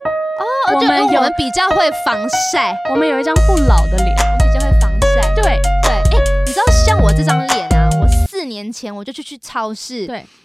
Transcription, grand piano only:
\new Staff \with { instrumentName = "Grand piano" } { \time 4/4 \key aes \dorian \tempo 4 = 145 ees''4. ges''8 ges''8 f''4. | ees''8 f''8 ees''8 ges''8 f''8. ees''16 bes'4 | ees''4. f''8 f''8 ees''4. | des''8 ees''8 des''8 f''8 ees''8. des''4~ des''16 |
ees''4. ges''8 ges''8 f''4. | }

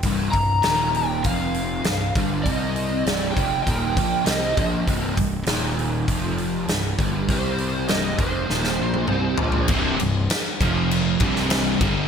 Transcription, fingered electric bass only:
\new Staff \with { instrumentName = "Fingered electric bass" } { \clef bass \time 4/4 \key c \minor \tempo 4 = 99 c,,8 c,,8 ees,,4 f,,4 c,,8 g,,8 | c,4 c,,8 f,,8 ees,,8 bes,,8 c,8 bes,,8 | c,,8 c,,8 ees,,4 f,,4 c,,8 g,,8 | c,4 c,,8 f,,8 ees,,8 bes,,8 c,8 bes,,8 |
c,,8 c,,8 r8 f,,4 c,,4 g,,8 | }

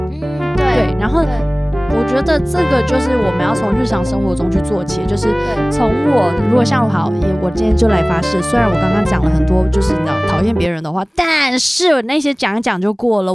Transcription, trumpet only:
\new Staff \with { instrumentName = "Trumpet" } { \time 4/4 \key d \mixolydian \tempo 4 = 180 r4 f'8 fis'4 r4. | r4 f'8 g'4 r4 c''8~ | c''8 a'8 b'4 c''4 a'8 r8 | r2. r8 b'8~ |
b'8 g'8 a'4 b'4 a'8 r8 | r2. r8 e''8~ | e''8 c''8 d''4 e''4 c''8 r8 | r4 b'4 d''4 r4 | }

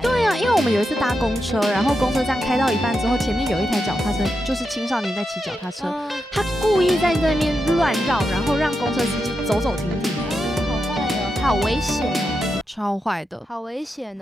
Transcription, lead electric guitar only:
\new Staff \with { instrumentName = "Lead electric guitar" } { \time 4/4 \key d \mixolydian \tempo 4 = 114 d''8 c''2 r8 c''16 d''8. | fis''8 a''4 fis''4 fis''4. | e''8. d''8. e''4 r4 c''8 | c''4 e''4 d''4 c''8 bes'8~ |
bes'2~ bes'8 r4 d''8~ | d''8. fis''8. fis''8 a''8. fis''8. e''8 | }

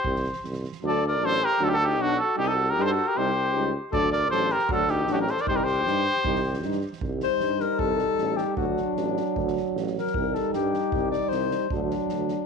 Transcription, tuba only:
\new Staff \with { instrumentName = "Tuba" } { \clef bass \time 2/4 \tempo 4 = 155 c,4 c,4 | d,4 a,,4 | d,4 b,,4 | c,4 g,4 |
c,4 des,4 | d,4 a,,4 | d,4 a,,4 | c,4 g,4 |
c,4 g,4 | c,4 g,4 | c,4 a,,4 | d,4 a,,4 |
d,4 a,,4 | c,4 g,4 | c,4 c,4 | d,4 d,4 | }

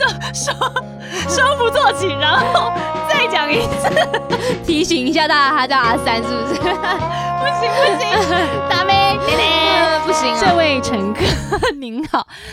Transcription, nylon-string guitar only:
\new Staff \with { instrumentName = "Nylon-string guitar" } { \clef bass \time 6/8 \key cis \mixolydian \tempo 4. = 52 cis16 eis16 cis'16 eis16 gis16 eis16 cis16 eis16 cis'16 eis16 gis16 eis16 | ais,16 eis16 cis'16 eis16 ais16 eis16 ais,16 eis16 cis'16 eis16 ais16 eis16 | b,16 fis16 dis'16 fis16 b16 fis16 b,16 fis16 dis'16 fis16 b16 fis16 | cis16 eis16 cis'16 eis16 gis16 eis16 cis16 eis16 cis'16 eis16 gis16 eis16 |
<dis fis'>8 cis'8 ais8 cis'8 ais8 cis'8 | }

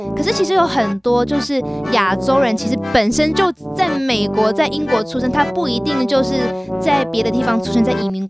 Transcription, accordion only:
\new Staff \with { instrumentName = "Accordion" } { \time 2/4 \key d \mixolydian \tempo 4 = 118 r8 <e a cis'>8 r8 <e a cis'>8 | r8 <fis a d'>8 r8 <fis a d'>8 | r8 <e g c'>8 r8 <e g c'>8 | r8 <fis a d'>8 r8 <fis a d'>8 |
r8 <g b d'>8 r8 <g b d'>8 | r8 <g b e'>8 r8 <g b e'>8 | r8 <fis a d'>8 r8 <fis a d'>8 | r8 <e a c'>8 r8 <e a c'>8 | }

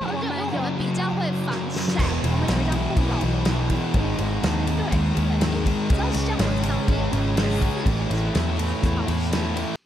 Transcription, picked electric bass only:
\new Staff \with { instrumentName = "Picked electric bass" } { \clef bass \time 4/4 \key e \major \tempo 4 = 123 r1 | e,,8 e,,8 b,,4 b,,8 b,,4. | gis,,8 gis,,8 dis,4 dis,8 dis,4. | cis,8 cis,8 gis,,4 gis,,8 gis,,4. |
a,,8 a,,8 e,4 e,8 e,4. | }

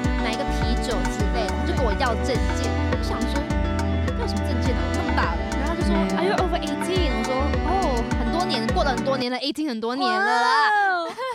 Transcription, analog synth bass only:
\new Staff \with { instrumentName = "Analog synth bass" } { \clef bass \time 4/4 \key e \minor \tempo 4 = 104 r8. a,,8 r16 fis,,16 r8. d,4~ d,16 r16 | e,4~ e,16 r16 b,,16 r16 e,2~ | e,8 r16 d,8 r16 b,,16 r2 r16 | r8. d,8 r16 a,,16 r2 r16 | }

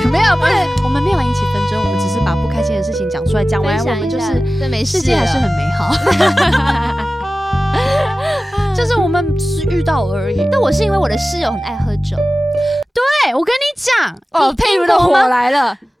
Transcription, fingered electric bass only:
\new Staff \with { instrumentName = "Fingered electric bass" } { \clef bass \time 12/8 \key g \mixolydian \tempo 4. = 56 g,,4 g,,8 g,,4 g,8 d,4. g,,4. | g,,4 g,,8 g,,4 g,8 d,4. g,,4. | g,,4 g,,8 g,,4 g,8 d,4. g,,4. | }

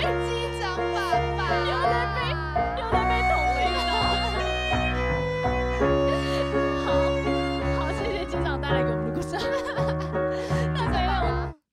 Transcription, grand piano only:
\new Staff \with { instrumentName = "Grand piano" } { \clef bass \time 4/4 \key ees \minor \tempo 4 = 83 des,4. des,4 des,8 des,8 bes,,8 | b,,4. b,,4 b,,8 aes,,8 b,,8 | des,4. des,4 des,8 bes,,8 des,8 | ees,4. ees,4 ees,8 ces,8 des,8 | }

